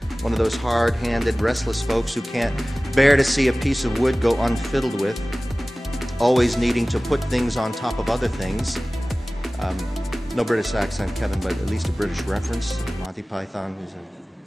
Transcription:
Already playing: F1 E3 B3 E4
0.02 kick, open hi-hat
0.10 snare, shaker
0.19 B1, closed hi-hat, ride, shaker
0.28 snare
0.36 kick, closed hi-hat
0.45 snare, shaker
0.53 snare, closed hi-hat, ride, shaker
0.62 snare
0.70 E2, open hi-hat, shaker
0.79 shaker
0.88 F1 F3 C4 G4, kick, closed hi-hat, ride, shaker
1.05 closed hi-hat, shaker
1.22 C2, snare, closed hi-hat, ride, shaker
1.31 shaker
1.39 kick, open hi-hat
1.48 snare, shaker
1.56 A1, closed hi-hat, ride, shaker
1.73 closed hi-hat
1.82 shaker
1.90 F1, snare, closed hi-hat, ride, shaker
2.08 open hi-hat
2.16 shaker
2.25 closed hi-hat, ride, shaker
2.42 G1, closed hi-hat, shaker
2.59 snare, closed hi-hat, ride, shaker
2.68 shaker
2.76 kick, open hi-hat
2.85 snare, shaker
2.93 F1, closed hi-hat, ride, shaker
3.02 snare
3.10 kick, closed hi-hat
3.19 snare, shaker
3.28 snare, closed hi-hat, ride, shaker
3.36 snare
3.45 C2, open hi-hat
3.53 shaker
3.62 F1, kick, closed hi-hat, ride, shaker
3.79 closed hi-hat, shaker
3.96 C2, snare, closed hi-hat, ride, shaker
4.05 shaker
4.13 kick, open hi-hat
4.22 snare, shaker
4.31 A1, closed hi-hat, ride, shaker
4.48 closed hi-hat
4.56 shaker
4.65 F1, snare, closed hi-hat, ride, shaker
4.82 open hi-hat
4.91 shaker
4.99 closed hi-hat, ride, shaker
5.16 G1, closed hi-hat, shaker
5.33 snare, closed hi-hat, ride, shaker
5.42 shaker
5.50 kick, open hi-hat
5.59 snare, shaker
5.68 closed hi-hat, ride, swell, shaker
5.76 snare
5.85 F1, closed hi-hat
5.93 snare, shaker
6.02 snare, closed hi-hat, ride, shaker
6.10 snare
6.19 open hi-hat, shaker
6.28 shaker
6.36 E1 E3 B3 E4, kick, closed hi-hat, crash, ride, shaker
6.53 E5, closed hi-hat, shaker
6.70 B1 B4, snare, closed hi-hat, ride, shaker
6.79 shaker
6.88 E4, kick, open hi-hat
6.96 snare, shaker
7.05 G1 E4, closed hi-hat, ride, shaker
7.22 E4, closed hi-hat
7.30 shaker
7.39 E1 E4, snare, closed hi-hat, ride, shaker
7.56 E5, open hi-hat
7.65 shaker
7.73 B4, closed hi-hat, ride, shaker
7.91 F1 E4, closed hi-hat, shaker
8.08 E4, snare, closed hi-hat, ride, shaker
8.16 shaker
8.25 E4, kick, open hi-hat
8.33 snare, shaker
8.42 E1 E4, closed hi-hat, ride, shaker
8.51 snare
8.59 E5, kick, closed hi-hat
8.68 snare, shaker
8.76 B4, snare, closed hi-hat, ride, shaker
8.85 snare
8.93 B1 E4, open hi-hat
9.02 shaker
9.11 E1 D4 E4, kick, closed hi-hat, ride, shaker
9.28 E4, closed hi-hat, shaker
9.45 B1 E4, snare, closed hi-hat, ride, shaker
9.53 shaker
9.62 E5, kick, open hi-hat
9.70 snare, shaker
9.79 G1 B4, closed hi-hat, ride, shaker
9.96 E4, closed hi-hat
10.05 shaker
10.13 E1 E4, snare, closed hi-hat, ride, shaker
10.30 E4, open hi-hat
10.39 shaker
10.48 E4, closed hi-hat, ride, shaker
10.65 F1 E5, closed hi-hat, shaker
10.82 B4, snare, closed hi-hat, ride, shaker
10.90 shaker
10.99 E4, kick, open hi-hat
11.08 snare, shaker
11.16 B1 E4, closed hi-hat, ride, shaker
11.25 snare
11.33 G4, kick, closed hi-hat
11.42 snare, shaker
11.50 E4, snare, closed hi-hat, ride, shaker
11.59 snare
11.68 E2 E4, open hi-hat, shaker
11.76 shaker
11.85 F1 F3 C4 G4 B4, kick, closed hi-hat, ride, shaker
12.02 E4, closed hi-hat, shaker
12.19 C2 F4, snare, closed hi-hat, ride, shaker
12.28 shaker
12.36 E4, kick, open hi-hat
12.45 snare, shaker
12.53 A1 E4, closed hi-hat, ride, shaker
12.70 C5, closed hi-hat
12.79 shaker
12.88 F1 B4, snare, closed hi-hat, ride, shaker

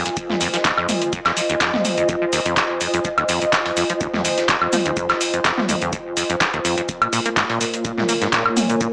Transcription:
Already playing: F4 A#4 C5 D#5 G#5
0.05 F2, closed hi-hat, cabasa
0.17 kick, closed hi-hat, cabasa, shaker
0.30 F2, snare, mid tom
0.40 F2, open hi-hat, cabasa, shaker
0.54 F3, snare, closed hi-hat, cabasa
0.65 D#2, kick, snare, clap, closed hi-hat, cabasa, shaker
0.78 F2, high woodblock
0.89 F2, mid tom, open hi-hat, cabasa, shaker
1.02 closed hi-hat, cabasa
1.13 F2, kick, closed hi-hat, cabasa, shaker
1.26 F2, snare, clap, closed hi-hat, high woodblock
1.37 F3, open hi-hat, cabasa, shaker
1.49 D#2, closed hi-hat, cabasa
1.61 F2, kick, snare, clap, closed hi-hat, cabasa, shaker
1.74 F2, snare, mid tom
1.85 mid tom, open hi-hat, cabasa, shaker
1.98 F2, closed hi-hat, cabasa
2.09 F2, kick, closed hi-hat, cabasa, shaker
2.22 F3
2.32 D#2, open hi-hat, cabasa, shaker
2.45 F2, closed hi-hat, cabasa
2.56 kick, snare, clap, closed hi-hat, cabasa, shaker
2.80 F2, open hi-hat, cabasa, shaker
2.94 F2, closed hi-hat, cabasa
3.04 F3, kick, closed hi-hat, cabasa, shaker
3.18 D#2, closed hi-hat, high woodblock
3.29 F2, open hi-hat, cabasa, shaker
3.42 F2, closed hi-hat, cabasa
3.52 kick, snare, clap, closed hi-hat, cabasa, shaker
3.66 F2, closed hi-hat
3.77 F2, open hi-hat, cabasa, shaker
3.90 F3, closed hi-hat, cabasa
4.01 D#2, kick, closed hi-hat, cabasa, shaker
4.14 F2, snare, mid tom
4.25 F2, open hi-hat, cabasa, shaker
4.38 snare, closed hi-hat, cabasa
4.49 F2, kick, snare, clap, closed hi-hat, cabasa, shaker
4.62 F2, high woodblock
4.72 F3, mid tom, open hi-hat, cabasa, shaker
4.85 D#2, closed hi-hat, cabasa
4.97 F2, kick, closed hi-hat, cabasa, shaker
5.10 F2, snare, clap, closed hi-hat, high woodblock
5.21 open hi-hat, cabasa, shaker
5.33 F2, closed hi-hat, cabasa
5.45 F2, kick, snare, clap, closed hi-hat, cabasa, shaker
5.58 F3, snare, mid tom
5.69 D#2, mid tom, open hi-hat, cabasa, shaker
5.81 F2, closed hi-hat, cabasa
5.93 F2, kick, closed hi-hat, cabasa, shaker
6.17 F2, open hi-hat, cabasa, shaker
6.30 F2, closed hi-hat, cabasa
6.41 F3, kick, snare, clap, closed hi-hat, cabasa, shaker
6.54 D#2, closed hi-hat
6.65 F2, open hi-hat, cabasa, shaker
6.78 F2, closed hi-hat, cabasa
6.89 A#3 F4 A#4, kick, closed hi-hat, cabasa, shaker
7.02 A#2, closed hi-hat, high woodblock
7.12 A#2 A#4 C#5, open hi-hat, cabasa, shaker
7.26 A#3, closed hi-hat, cabasa
7.37 G#2, kick, snare, clap, closed hi-hat, cabasa, shaker
7.50 A#2, closed hi-hat
7.61 A#2, open hi-hat, cabasa, shaker
7.69 G#5
7.74 closed hi-hat, cabasa
7.85 A#2, kick, closed hi-hat, cabasa, shaker
7.98 A#2, snare, mid tom
8.09 A#3, open hi-hat, cabasa, shaker
8.22 G#2, snare, closed hi-hat, cabasa
8.32 A#2, kick, snare, clap, closed hi-hat, cabasa, shaker
8.46 A#2, high woodblock
8.57 mid tom, open hi-hat, cabasa, shaker
8.70 A#2, closed hi-hat, cabasa
8.81 A#2, kick, closed hi-hat, cabasa, shaker

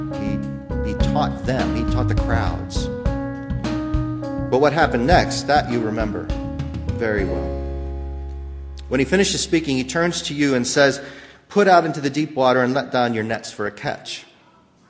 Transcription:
Already playing: C#3
0.11 C#4, snare, closed hi-hat
0.26 C#2
0.43 closed hi-hat
0.70 C#2 B3, closed hi-hat
0.99 C#2 C#4, kick, closed hi-hat
1.30 closed hi-hat
1.44 C#2
1.58 D#4, snare, closed hi-hat
1.88 G#1, kick, closed hi-hat
2.17 C#4, kick, closed hi-hat
2.32 F#2
2.47 kick, closed hi-hat
2.75 C#2 B3, kick, closed hi-hat
3.05 B1 C#4, kick, closed hi-hat
3.35 closed hi-hat
3.50 B1
3.64 D#4, snare, closed hi-hat
3.94 B2, kick, closed hi-hat
4.22 C#4, closed hi-hat
4.38 B1
4.52 closed hi-hat
4.81 B1 B3, closed hi-hat
5.11 B1 C#4, kick, closed hi-hat
5.41 closed hi-hat
5.56 B1
5.70 D#4, cross-stick, closed hi-hat
6.00 F#2, kick, closed hi-hat
6.29 C#4, kick, snare
6.45 D#2
6.59 high tom
6.74 mid tom
6.88 B2 B3, mid tom
7.16 C#2 C#4, kick, ride
7.20 F4 G#4
7.28 C#5

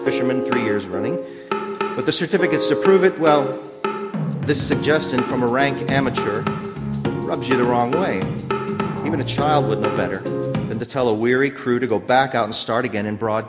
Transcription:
0.06 C#4 F4 G#4 C5
0.52 C#4 F4 G#4 C5, cross-stick
0.93 C#4 F4 G#4 C5
1.52 cross-stick
1.81 cross-stick
2.39 D#4 F#4 G#4 C5
2.85 D#4 F#4 G#4 C5, cross-stick
3.26 D#4 F#4 G#4 C5, cross-stick
3.84 cross-stick
4.14 high tom
4.43 mid tom
4.60 floor tom
4.72 F#1 C#4 F4 F#4 A#4, kick, shaker
4.88 shaker
5.01 shaker
5.18 C#4 F4 F#4 A#4, cross-stick, shaker
5.30 kick, shaker
5.47 shaker
5.59 F1 C#4 F4 F#4 A#4, shaker
5.76 shaker
5.88 F1, kick, shaker
6.05 shaker
6.17 cross-stick
6.35 G#1, shaker
6.46 kick, cross-stick, shaker
6.65 shaker
6.76 C#2
6.93 shaker
7.05 F#1 C#4 F4 F#4 A#4, kick, shaker
7.22 shaker
7.34 shaker
7.51 C#4 F4 F#4 A#4, cross-stick, shaker
7.63 kick, shaker
7.80 shaker
7.92 F#1 C#4 F4 F#4 A#4, cross-stick, shaker
8.09 shaker
8.21 F1, kick, shaker
8.38 shaker
8.51 cross-stick
8.68 G#1, shaker
8.79 F#1, kick, cross-stick, shaker
8.98 shaker
9.09 A#1
9.26 shaker
9.38 C#2 C#4 F4 G#4 C5, kick, shaker
9.54 shaker
9.67 shaker
9.84 C#4 F4 G#4 C5, cross-stick, shaker
9.96 kick, shaker
10.13 shaker
10.25 C2 C#4 F4 G#4 C5, shaker
10.43 shaker
10.54 C2, kick, shaker
10.71 shaker

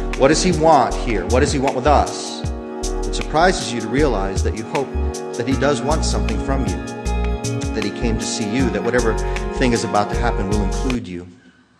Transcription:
Already playing: D#1 D#3 A#3 C#4 F#4 G#4 G#5
0.13 finger snap, shaker
0.32 D#1
0.52 kick, shaker
0.72 shaker
0.90 D#1, shaker
1.10 finger snap
1.28 D#2, shaker
1.48 kick, shaker
1.68 finger snap, shaker
1.86 C#2
2.07 shaker
2.26 shaker
2.44 kick, shaker
2.82 D#1, shaker
3.03 shaker
3.21 finger snap, shaker
3.40 D#1
3.60 shaker
3.80 shaker
3.98 D#1, kick, shaker
4.36 D#2, kick, shaker
4.57 shaker
4.75 finger snap, shaker
4.94 C#2
5.14 shaker
5.34 shaker
5.51 A#2 G#3, kick, shaker
5.90 A#1 F4, shaker
6.10 shaker
6.29 C#4, finger snap, shaker
6.48 A#1
6.67 F4, kick, shaker
6.87 shaker
7.05 A#1 G#4, shaker
7.24 finger snap
7.44 A#2 C#4, shaker
7.63 kick, shaker
7.82 F4, finger snap, shaker
8.02 G#1
8.21 G#4, shaker
8.41 shaker
8.59 F#3 F4 G#4 A#4, kick, shaker
8.98 F#1 F4, shaker
9.18 shaker
9.36 G#3, finger snap, shaker
9.56 F#1
9.75 F4, shaker
9.95 shaker
10.13 F#1 A#4, kick, shaker
10.52 F#1 G#3, kick, shaker
10.72 shaker
10.74 shaker
10.76 shaker
10.79 shaker
10.82 shaker
10.84 shaker
10.86 shaker
10.89 F4, finger snap, shaker
10.91 shaker

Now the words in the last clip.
What does he want here? What does he want with us? It surprises you to realize that you hope that he does want something from you, that he came to see you, that whatever thing is about to happen will include you.